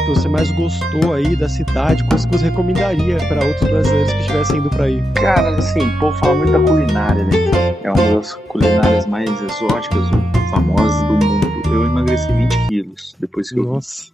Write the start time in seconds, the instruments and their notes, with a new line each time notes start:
Already playing: fretless electric bass D#2, cuban tres A#4
0.16 fretless electric bass F2, high conga
0.38 cuban tres F5, high conga
0.60 high conga
0.81 cuban tres C5, high conga
1.02 high conga
1.24 fretless electric bass C2, cuban tres F5, high conga
1.46 high conga
1.67 fretless electric bass C2, cuban tres C5, high conga
1.89 fretless electric bass A#1, cuban tres F5, high conga
2.11 low conga
2.33 cuban tres F4, high conga
2.54 high conga
2.75 cuban tres A#4, nylon-string guitar F5, high conga
2.97 fretless electric bass F1, nylon-string guitar D#5, high conga
3.19 nylon-string guitar D5, cuban tres F5, high conga
3.41 cuban tres C5, high conga
3.62 fretless electric bass G1, nylon-string guitar C5, high conga
3.84 cuban tres A#4, nylon-string guitar C5, high conga
4.06 nylon-string guitar D5, high conga
4.28 cuban tres G4, nylon-string guitar F5, high conga
4.50 high conga
4.71 fretless electric bass C2, cuban tres D#5, high conga
4.93 high conga
5.14 fretless electric bass G1, cuban tres C5, high conga
5.36 fretless electric bass F#1, cuban tres D#5, high conga
5.58 high conga
5.80 cuban tres C#4, high conga
6.02 high conga
6.23 cuban tres F#4, nylon-string guitar C5, high conga
6.44 fretless electric bass D#2, nylon-string guitar A#4, high conga
6.66 cuban tres D#5, high conga
6.87 cuban tres A#4, high conga
7.09 fretless electric bass F2, high conga
7.31 cuban tres A4, nylon-string guitar A4, high conga
7.52 fretless electric bass F2, cuban tres F4 A4 C5, nylon-string guitar C5 D5 F5, high conga
7.95 fretless electric bass F2, cuban tres F4 A4 C5, nylon-string guitar C5 D5 F5, high conga
8.61 fretless electric bass F2, cuban tres F4 A4 C5, nylon-string guitar C5 D5 F5, high conga
8.83 fretless electric bass F2, cuban tres F4 A4 C5, nylon-string guitar C5 D5 F5, high conga
9.26 cuban tres A#3, high conga
9.48 cuban tres D4, high conga
9.69 high conga
9.91 fretless electric bass F2, cuban tres A#3, high conga
10.13 high conga, low conga
10.34 cuban tres F4, high conga, low conga
10.56 fretless electric bass D#2, high conga
10.78 cuban tres D4, high conga
10.99 high conga
11.21 cuban tres A#4, high conga
11.42 high conga
11.64 fretless electric bass D#2, cuban tres D4, high conga
11.86 high conga
12.07 cuban tres D#4, high conga
12.29 fretless electric bass A#1, high conga
12.50 cuban tres A#4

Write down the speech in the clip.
que você mais gostou aí da cidade, coisas que você recomendaria para outros brasileiros que estivessem indo para aí? Cara, assim, o povo fala muito da culinária daqui. É uma das culinárias mais exóticas famosas do mundo. Eu emagreci 20 quilos depois que Nossa.